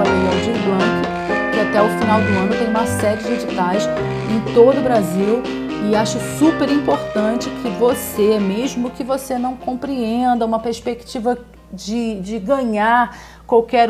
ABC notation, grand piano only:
X:1
M:4/4
L:1/8
Q:1/4=123
K:Cm
V:1 name="Grand piano"
[A,Ac] [A,Ac]2 [F,Ff] [F,Ff] [A,Ac]2 [F,Ff] | [F,Ff]2 [=B,=Bd] [B,Bd]2 [B,Bd]2 [E,Ee] | [G,GB] [G,GB]2 [E,Ee] [E,Ee] [G,GB]2 [E,Ee] | [E,Ee]2 [G,GB] [G,GB]2 [G,GB]2 [F,Ff] |
[A,Ac] [A,Ac]2 [F,Ff] [F,Ff] [A,Ac]2 [F,Ff] | [F,Ff]2 [=B,=Bd] [B,Bd]2 [B,Bd]2 [E,Ee] | [G,GB] [G,GB]2 [E,Ee] [E,Ee] [G,GB]2 [E,Ee] |]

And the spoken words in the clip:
a Lei Aldir Blanc, que até o final do ano tem uma série de editais em todo o Brasil e acho super importante que você, mesmo que você não compreenda uma perspectiva de, de ganhar qualquer